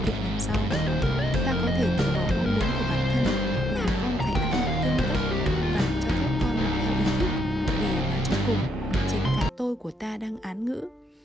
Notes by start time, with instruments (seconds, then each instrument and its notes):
0.05 fingered electric bass G#1, distorted electric guitar G#2, kick, crash
0.53 fingered electric bass G1, distorted electric guitar G2, kick
0.69 fingered electric bass D#1, distorted electric guitar D#2, lead electric guitar D#5, snare, crash
0.87 lead electric guitar C5
1.01 fingered electric bass C1, distorted electric guitar C2, lead electric guitar A#4, kick
1.19 lead electric guitar D#5
1.33 fingered electric bass F1, distorted electric guitar F2, lead electric guitar C5, kick, crash
1.52 lead electric guitar A#4
1.67 lead electric guitar D#5
1.83 lead electric guitar C5
1.96 fingered electric bass C#1, distorted electric guitar C#2, lead electric guitar A#4, snare, crash
2.15 lead electric guitar D#5
2.28 fingered electric bass F1, distorted electric guitar F2, lead electric guitar C5, kick
2.44 fingered electric bass G1, distorted electric guitar G2, lead electric guitar A#4
2.61 fingered electric bass C1, distorted electric guitar C2, lead electric guitar C5, kick, crash
3.24 fingered electric bass G1, distorted electric guitar G2, snare, crash
3.56 fingered electric bass C1, distorted electric guitar C2
3.87 fingered electric bass F#1, distorted electric guitar F#2, kick, crash
4.19 fingered electric bass C1, distorted electric guitar C2, lead electric guitar A#5
4.34 fingered electric bass D#1, distorted electric guitar D#2, lead electric guitar G5, kick
4.51 lead electric guitar F#5, snare, crash
4.67 lead electric guitar F5
4.83 lead electric guitar D#5
4.98 fingered electric bass C1, distorted electric guitar C2, lead electric guitar C5, kick
5.15 lead electric guitar A#4, kick, crash
5.31 lead electric guitar G4
5.46 fingered electric bass D#1, distorted electric guitar D#2, lead electric guitar F#4, kick
5.62 lead electric guitar F4
5.77 fingered electric bass C1, distorted electric guitar C2, lead electric guitar D#4, snare, crash
6.09 fingered electric bass F1, distorted electric guitar F2, lead electric guitar D#4, kick
6.26 fingered electric bass C1, distorted electric guitar C2
6.41 fingered electric bass C1, distorted electric guitar C2, kick, crash
6.57 fingered electric bass C1, distorted electric guitar C2
7.05 snare, crash
7.20 fingered electric bass D#1, distorted electric guitar D#2, kick
7.36 fingered electric bass C1, distorted electric guitar C2
7.67 fingered electric bass C1, distorted electric guitar C2, kick, crash
8.30 fingered electric bass G1, distorted electric guitar G2, snare, crash
8.62 fingered electric bass C1, distorted electric guitar C2
8.94 fingered electric bass F#1, distorted electric guitar F#2, kick, crash
9.25 fingered electric bass C1, distorted electric guitar C2, lead electric guitar C6
9.41 fingered electric bass D#1, distorted electric guitar D#2, lead electric guitar A#5, kick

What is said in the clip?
kiện lần sau. Ta có thể từ bỏ mong muốn của bản thân là con phải ăn mặc tươm tất và cho phép con mặc theo ý thích, vì nói cho cùng, chính cái tôi của ta đang án ngữ.